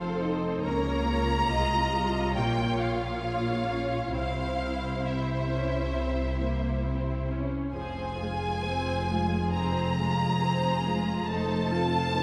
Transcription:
Already playing: F1 F2 C4 F4 A4 C5 F5
0.21 D#4
0.62 C#2 C#3 A#3 C#4 A#4 C#5 A#5
1.08 F4
1.50 C2 C3 G#3 F4 D#5
1.93 G3
2.34 A#1 A#2 A#3 F4 C#5 G5
2.80 F5
3.23 A#3 C#5
3.68 C#4
4.12 C2 C3 C4 E4 C5 F5
5.04 C4 E5
5.48 C#4
5.93 C4
6.38 A#3
6.83 C4
7.29 C#4
7.72 F1 F2 F3 C4 G#4 C5 G#5
8.17 G#3 F4 G#4
8.64 F3 C4 G#4 C5
9.09 G#3 F4 G#4
9.53 F3 C4 G#4 C5 A#5
9.97 G#3 F4 G#4
10.41 F3 C4 G#4 C5
10.83 G#3 F4 G#4
11.26 F1 F2 A3 D#4 A4 C5 A5
11.70 C4 F4 A4
12.12 A3 D#4 A4 C5

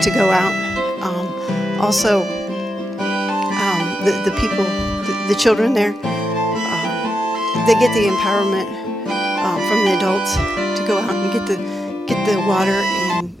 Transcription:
Already playing: C3 E3 G3 C4 E4 C5 E5
0.46 G3 C4 E4 C5
0.76 G3 C4 E4 C5
0.97 G3 C4 E4 C5
1.27 G3 C4 E4 C5
1.48 C3 E3 G3 C4 E4 B4 C5
1.78 C5
1.98 G3 C4 E4 C5 D5
2.29 G3 C4 E4 C5
2.48 G3 C4 E4 C5
2.78 G3 C4 E4 C5
2.98 G3 D4 G4 B4 G5
3.29 C5 A5
3.50 G3 D4 G4 B4 D5 B5
3.79 D4 G4 B4 G5
4.00 G3 D4 G4 B4 G5
4.29 D4 G4 B4 E5
4.50 G3 D4 G4 B4 D5
5.01 G3 D4 G4 B4 D5
5.32 D4 G4 B4
5.52 G3 D4 G4 B4
5.82 D4 G4 B4
6.03 A2 E3 A3 C4 E4 A4 C5 G5
6.33 C5 A5
6.53 A3 C4 E4 A4 E5 B5
6.83 A3 C4 E4 A4 B4 G5
7.03 A3 C4 E4 A4 C5 A5
7.35 E5 C6
7.54 A2 E3 A3 C4 E4 A4 C5 A5
7.86 D5 B5
8.04 A3 C4 E4 A4 E5 C6
8.34 A3 C4 E4 A4
8.55 A3 C4 E4 A4
8.84 A3 C4 E4 A4
9.05 G3 D4 F4 B4 G5
9.36 C5 A5
9.55 G3 D4 F4 B4 D5 B5
9.86 D4 F4 B4 G5
10.06 G3 D4 F4 B4 G5
10.35 D4 F4 G4 B4 E5
10.56 G3 D4 F4 B4 D5
10.87 F4 D5
11.07 G3 D4 F4 B4 D5
11.57 G3 D4 F4 B4
11.88 D4 F4 B4
12.08 C3 E3 G3 C4 E4 C5 G5
12.38 C5 A5
12.58 G3 C4 E4 C5 E5 B5
12.89 G3 C4 E4 C5
13.09 G3 C4 E4 C5 A5

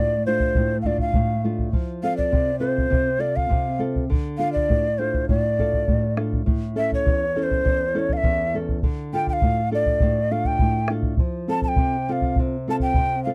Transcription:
Already playing: A2 A3 D4 F4 D5
0.26 A3 D4 F4 C5
0.40 bombo low
0.55 A2, bombo low
0.82 A3 F5, bombo low
0.86 D4 F4 D5
0.98 F5, bombo low
1.14 A2, bombo low
1.44 A3 D4 F4
1.59 bombo low
1.73 F3, bombo low
2.03 C4 F4 A4 F5
2.17 D5, bombo low
2.32 C3, bombo low
2.60 C4 F4 A4 C5
2.78 bombo low
2.90 C3, bombo low
3.18 C4 F4 A4 D5
3.36 F5, bombo low
3.49 C3, bombo low
3.79 C4 F4 A4
3.96 bombo low
4.10 D3, bombo low
4.38 D4 F4 A4 F5
4.53 D5, bombo low
4.69 A2, bombo low
4.99 D4 F4 A4 C5
5.14 bombo low
5.29 A2 D5, bombo low
5.58 D4 F4 A4, bombo low
5.74 bombo low
5.88 A2, bombo low
6.17 D4 F4 A4, bombo rim
6.33 bombo low
6.46 A2, bombo low
6.76 C#4 E4 A4 E5
6.92 C#5, bombo low
7.06 E2, bombo low
7.36 C#4 E4 A4 C#5
7.43 C5
7.51 bombo low
7.64 E2, bombo low
7.94 C#4 E4 A4
7.99 C#5
8.09 F5, bombo low
8.17 E5
8.23 E2, bombo low
8.54 C#4 E4 A4
8.69 bombo low
8.83 D3, bombo low
9.13 D4 F4 A4 G5
9.27 G5, bombo low
9.33 F5
9.42 A2, bombo low
9.71 D4 F4 A4 D5
9.86 bombo low
10.00 A2, bombo low
10.31 D4 F4 A4 F5
10.45 G5, bombo low
10.59 A2, bombo low
10.88 D4 F4 A4, bombo rim
11.03 bombo low
11.17 F3, bombo low
11.48 C4 F4 A4 A5
11.62 A5, bombo low
11.68 G5
11.76 C3, bombo low
12.09 C4 F4 A4 F5 G5
12.22 bombo low
12.36 C3, bombo low
12.68 C4 F4 A4 A5
12.80 G5, bombo low
12.94 C3, bombo low
13.24 C4 F4 A4 F5

